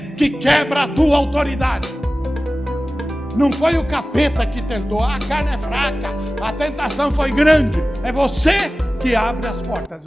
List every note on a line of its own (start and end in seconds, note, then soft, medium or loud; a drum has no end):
0.00 0.94 D2 medium
0.00 0.94 D3 medium
0.00 0.94 F3 medium
0.00 0.94 G3 medium
0.00 0.94 C4 medium
0.00 0.94 E4 medium
0.00 0.30 D5 loud
0.33 0.54 B4 medium
0.55 0.76 A4 medium
0.76 0.97 G4 medium
0.98 1.59 C2 loud
0.98 4.32 C3 medium
0.98 7.70 G3 medium
0.98 4.33 C4 medium
0.98 2.24 C4 medium
0.98 7.70 D4 medium
0.98 4.32 E4 medium
0.98 1.99 C5 loud
0.98 kick loud
0.98 closed hi-hat medium
1.19 2.52 C5 medium
1.19 closed hi-hat medium
1.40 closed hi-hat medium
1.61 1.82 C2 loud
1.61 kick loud
1.61 closed hi-hat medium
1.82 2.45 B4 medium
1.82 snare loud
1.82 closed hi-hat medium
2.03 2.90 C2 loud
2.03 2.24 B4 medium
2.03 2.66 B5 medium
2.03 kick loud
2.03 closed hi-hat medium
2.24 4.00 C4 medium
2.24 2.45 C5 medium
2.24 closed hi-hat medium
2.36 cross-stick medium
2.46 3.78 B4 medium
2.46 2.65 B4 medium
2.46 closed hi-hat medium
2.66 3.68 B4 loud
2.66 3.93 B5 medium
2.66 closed hi-hat medium
2.88 3.68 D2 medium
2.88 closed hi-hat medium
2.99 cross-stick loud
3.09 5.45 G4 medium
3.09 closed hi-hat medium
3.30 closed hi-hat medium
3.51 snare loud
3.51 closed hi-hat medium
3.72 3.93 C2 loud
3.72 5.47 C5 medium
3.72 4.12 C5 medium
3.72 kick loud
3.72 closed hi-hat medium
3.93 5.29 B5 medium
3.93 closed hi-hat medium
4.15 4.35 C2 loud
4.15 4.35 D5 medium
4.15 closed hi-hat medium
4.36 4.97 G1 loud
4.36 5.61 G3 medium
4.36 7.71 F4 medium
4.36 9.86 A4 medium
4.36 7.71 B4 medium
4.36 5.37 E5 loud
4.36 kick loud
4.36 closed hi-hat medium
4.57 5.20 F4 medium
4.57 closed hi-hat medium
4.78 closed hi-hat medium
4.99 5.40 G1 loud
4.99 kick loud
4.99 closed hi-hat medium
5.20 5.83 F4 medium
5.20 snare loud
5.20 closed hi-hat medium
5.41 7.06 G1 loud
5.41 5.61 D5 medium
5.41 6.04 B5 medium
5.41 kick loud
5.41 closed hi-hat medium
5.62 7.79 G3 loud
5.62 5.83 E5 medium
5.62 closed hi-hat medium
5.74 cross-stick medium
5.84 6.46 F4 medium
5.84 6.04 D5 loud
5.84 closed hi-hat medium
6.05 7.07 D5 loud
6.05 7.31 B5 medium
6.05 closed hi-hat medium
6.26 closed hi-hat medium
6.37 cross-stick loud
6.47 7.10 F4 medium
6.47 closed hi-hat medium
6.68 open hi-hat medium
6.89 snare loud
6.89 closed hi-hat medium
7.10 7.51 G1 loud
7.10 7.94 F4 medium
7.10 7.30 B4 medium
7.10 kick loud
7.10 closed hi-hat medium
7.22 cross-stick loud
7.31 7.52 A4 medium
7.31 8.67 B5 loud
7.31 closed hi-hat medium
7.53 7.73 G2 loud
7.53 7.73 G4 medium
7.53 kick loud
7.53 closed hi-hat medium
7.60 closed hi-hat soft
7.67 closed hi-hat soft
7.74 8.35 F1 loud
7.74 8.99 F3 loud
7.74 9.86 F3 medium
7.74 9.86 C4 medium
7.74 9.86 G4 medium
7.74 8.76 C5 loud
7.74 9.86 E5 medium
7.74 kick loud
7.74 closed hi-hat medium
7.94 8.58 F4 medium
7.94 closed hi-hat medium
8.16 closed hi-hat medium
8.37 8.58 F1 loud
8.37 kick loud
8.37 closed hi-hat medium
8.58 9.21 F4 medium
8.58 snare loud
8.58 closed hi-hat medium
8.79 9.65 F1 loud
8.79 9.00 B4 medium
8.79 9.43 E6 medium
8.79 kick loud
8.79 closed hi-hat medium
9.00 9.86 F3 medium
9.00 9.21 C5 medium
9.00 closed hi-hat medium
9.12 cross-stick medium
9.21 9.85 F4 medium
9.21 9.42 B4 medium
9.21 closed hi-hat medium
9.43 9.86 B4 loud
9.43 9.86 E6 medium
9.43 closed hi-hat medium
9.64 9.86 G1 loud
9.64 closed hi-hat medium
9.76 cross-stick loud